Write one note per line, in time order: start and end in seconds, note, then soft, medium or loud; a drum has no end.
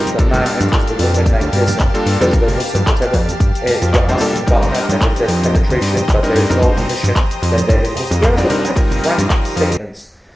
0.00 8.72 G4 medium
0.00 0.15 C5 medium
0.00 0.15 D#5 medium
0.00 0.15 A#5 medium
0.06 closed hi-hat soft
0.06 high conga medium
0.06 shaker soft
0.06 shaker medium
0.18 0.31 G1 soft
0.18 1.91 G3 medium
0.18 4.43 A#3 medium
0.18 1.91 A#3 medium
0.18 1.91 D4 medium
0.18 1.91 F4 medium
0.18 1.92 A4 loud
0.18 4.43 F5 medium
0.18 4.43 A5 medium
0.18 kick loud
0.18 closed hi-hat medium
0.18 shaker soft
0.18 shaker medium
0.33 0.42 G1 loud
0.33 closed hi-hat soft
0.33 low conga loud
0.33 shaker soft
0.45 open hi-hat loud
0.45 shaker medium
0.60 0.69 G2 loud
0.60 closed hi-hat soft
0.60 high conga medium
0.60 shaker soft
0.60 shaker medium
0.72 kick loud
0.72 clap loud
0.72 closed hi-hat medium
0.72 shaker soft
0.72 shaker medium
0.87 closed hi-hat soft
0.87 shaker soft
0.99 1.34 F2 medium
0.99 open hi-hat loud
0.99 high bongo medium
0.99 shaker medium
1.14 closed hi-hat soft
1.14 high conga medium
1.14 shaker soft
1.14 shaker medium
1.26 kick loud
1.26 closed hi-hat medium
1.26 shaker soft
1.26 shaker medium
1.40 1.49 D2 loud
1.40 closed hi-hat soft
1.40 high bongo medium
1.40 shaker soft
1.53 1.73 G2 medium
1.53 open hi-hat loud
1.53 shaker medium
1.67 closed hi-hat soft
1.67 high conga medium
1.67 low conga medium
1.67 shaker soft
1.67 shaker medium
1.79 1.90 F1 medium
1.79 kick loud
1.79 clap loud
1.79 closed hi-hat medium
1.79 shaker soft
1.79 shaker medium
1.94 2.18 G3 medium
1.94 2.18 A#3 medium
1.94 2.18 D4 medium
1.94 2.18 F4 medium
1.94 2.18 A4 loud
1.94 closed hi-hat soft
1.94 shaker soft
2.06 2.17 G2 medium
2.06 open hi-hat loud
2.06 shaker medium
2.21 2.40 F2 medium
2.21 2.31 G3 loud
2.21 2.31 A#3 medium
2.21 2.31 D4 medium
2.21 2.32 F4 medium
2.21 2.32 A4 loud
2.21 closed hi-hat soft
2.21 high bongo soft
2.21 low conga medium
2.21 shaker medium
2.21 shaker soft
2.33 2.56 G3 medium
2.33 2.56 A#3 medium
2.33 2.56 D4 medium
2.33 2.56 F4 medium
2.33 2.56 A#4 loud
2.33 kick loud
2.33 closed hi-hat medium
2.33 shaker soft
2.33 shaker medium
2.48 2.57 G1 loud
2.48 open hi-hat medium
2.48 low conga loud
2.48 shaker soft
2.60 open hi-hat loud
2.60 shaker medium
2.75 2.83 G2 loud
2.75 closed hi-hat soft
2.75 high conga medium
2.75 shaker medium
2.87 kick loud
2.87 clap loud
2.87 closed hi-hat medium
2.87 shaker soft
2.87 shaker medium
3.02 closed hi-hat soft
3.02 shaker soft
3.13 3.34 F2 medium
3.13 kick medium
3.13 open hi-hat loud
3.13 high bongo medium
3.13 shaker medium
3.29 closed hi-hat soft
3.29 high conga loud
3.29 shaker medium
3.29 shaker soft
3.40 3.51 G2 loud
3.40 kick loud
3.40 closed hi-hat medium
3.40 shaker soft
3.40 shaker medium
3.55 closed hi-hat soft
3.55 shaker soft
3.67 open hi-hat loud
3.67 low conga medium
3.67 shaker medium
3.82 4.16 F2 medium
3.82 closed hi-hat soft
3.82 high bongo medium
3.82 shaker soft
3.82 shaker medium
3.94 kick loud
3.94 clap loud
3.94 closed hi-hat medium
3.94 high conga medium
3.94 shaker medium
3.94 shaker soft
4.08 4.18 G3 medium
4.08 4.18 A#3 medium
4.08 4.18 D4 medium
4.08 4.18 F4 medium
4.08 4.18 C5 loud
4.08 closed hi-hat soft
4.08 high bongo medium
4.08 shaker soft
4.20 4.36 G3 loud
4.20 4.36 A#3 medium
4.20 4.36 D4 medium
4.20 4.36 F4 medium
4.20 4.36 A4 loud
4.20 open hi-hat loud
4.20 low conga medium
4.20 shaker loud
4.35 closed hi-hat soft
4.35 high conga medium
4.35 shaker soft
4.35 shaker medium
4.46 4.59 G1 soft
4.46 6.19 G3 medium
4.46 6.19 C4 medium
4.46 6.19 D4 medium
4.46 6.20 D#4 medium
4.46 6.20 A#4 loud
4.46 8.72 C5 medium
4.46 9.77 A#5 medium
4.46 9.77 D#6 medium
4.46 kick loud
4.46 closed hi-hat medium
4.46 shaker soft
4.46 shaker medium
4.62 4.71 G1 loud
4.62 closed hi-hat soft
4.62 low conga medium
4.62 shaker soft
4.74 open hi-hat loud
4.74 shaker loud
4.89 4.98 G2 medium
4.89 closed hi-hat soft
4.89 high conga medium
4.89 shaker soft
4.89 shaker medium
5.01 kick loud
5.01 clap loud
5.01 closed hi-hat medium
5.01 shaker soft
5.01 shaker medium
5.16 closed hi-hat soft
5.16 shaker soft
5.28 5.63 F2 medium
5.28 open hi-hat loud
5.28 high bongo medium
5.28 shaker medium
5.43 closed hi-hat soft
5.43 high conga medium
5.43 shaker medium
5.55 kick loud
5.55 closed hi-hat medium
5.55 shaker soft
5.55 shaker medium
5.69 5.78 D2 loud
5.69 closed hi-hat soft
5.69 high bongo medium
5.69 shaker soft
5.81 6.02 G2 medium
5.81 open hi-hat loud
5.81 shaker medium
5.96 closed hi-hat soft
5.96 high conga medium
5.96 low conga medium
5.96 shaker soft
5.96 shaker medium
6.08 6.19 F1 medium
6.08 kick loud
6.08 clap loud
6.08 closed hi-hat medium
6.08 shaker soft
6.08 shaker medium
6.23 6.46 G3 medium
6.23 6.46 C4 medium
6.23 6.46 D4 medium
6.23 6.47 D#4 medium
6.23 6.47 A#4 loud
6.23 closed hi-hat soft
6.23 shaker soft
6.35 6.46 G2 medium
6.35 open hi-hat loud
6.35 shaker loud
6.50 6.69 F2 medium
6.50 6.60 G3 medium
6.50 6.60 C4 medium
6.50 6.60 D4 medium
6.50 6.60 D#4 medium
6.50 6.60 A#4 loud
6.50 closed hi-hat soft
6.50 high bongo soft
6.50 low conga medium
6.50 shaker medium
6.62 6.85 G3 medium
6.62 6.85 C4 medium
6.62 6.85 D4 medium
6.62 6.85 D#4 medium
6.62 6.85 C5 loud
6.62 kick loud
6.62 closed hi-hat medium
6.62 shaker soft
6.62 shaker medium
6.77 6.85 G1 loud
6.77 open hi-hat medium
6.77 low conga loud
6.77 shaker soft
6.88 open hi-hat loud
6.88 shaker loud
7.03 7.12 G2 loud
7.03 closed hi-hat soft
7.03 high conga medium
7.03 shaker medium
7.16 kick loud
7.16 clap loud
7.16 closed hi-hat medium
7.16 shaker soft
7.16 shaker medium
7.31 closed hi-hat soft
7.31 shaker soft
7.42 7.62 F2 medium
7.42 open hi-hat loud
7.42 high bongo medium
7.42 shaker medium
7.57 closed hi-hat soft
7.57 high conga medium
7.57 shaker medium
7.59 shaker medium
7.69 7.80 G2 medium
7.69 kick loud
7.69 closed hi-hat medium
7.69 shaker soft
7.71 shaker medium
7.85 closed hi-hat soft
7.85 shaker soft
7.96 open hi-hat loud
7.96 low conga medium
7.96 shaker medium
8.10 8.44 F2 loud
8.10 closed hi-hat soft
8.10 high bongo medium
8.10 shaker soft
8.10 shaker medium
8.23 kick loud
8.23 clap loud
8.23 closed hi-hat medium
8.23 high conga medium
8.23 shaker soft
8.23 shaker medium
8.37 8.46 G3 medium
8.37 8.47 C4 medium
8.37 8.47 D4 medium
8.37 8.47 D#4 medium
8.37 8.47 D5 loud
8.37 closed hi-hat soft
8.37 high bongo medium
8.37 shaker soft
8.49 8.65 G3 loud
8.49 8.65 C4 medium
8.49 8.65 D4 medium
8.49 8.65 D#4 medium
8.49 8.65 A#4 loud
8.49 open hi-hat loud
8.49 low conga medium
8.49 shaker medium
8.64 closed hi-hat soft
8.64 high conga medium
8.64 shaker medium
8.75 8.88 G1 soft
8.75 9.77 G3 medium
8.75 9.77 C4 medium
8.75 9.77 D#4 medium
8.75 9.77 F4 medium
8.75 9.77 G4 medium
8.75 9.77 A#4 loud
8.75 9.77 F5 medium
8.75 kick loud
8.75 closed hi-hat medium
8.75 shaker soft
8.75 shaker medium
8.91 9.00 G1 loud
8.91 closed hi-hat soft
8.91 low conga medium
8.91 shaker soft
9.03 open hi-hat loud
9.03 shaker loud
9.18 9.27 G2 loud
9.18 closed hi-hat soft
9.18 high conga medium
9.18 shaker medium
9.29 kick loud
9.29 clap loud
9.29 closed hi-hat medium
9.29 shaker soft
9.31 shaker medium
9.45 closed hi-hat soft
9.45 shaker soft
9.56 9.77 F2 medium
9.56 open hi-hat loud
9.56 high bongo medium
9.56 shaker loud
9.72 closed hi-hat soft
9.72 high conga medium
9.72 shaker medium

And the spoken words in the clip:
If the man enters the woman like this and does the ghusl, whatever, uh, if you're asking about that, then if there's penetration but there's no emission, then there is ghusl. Know, so quite frank statements.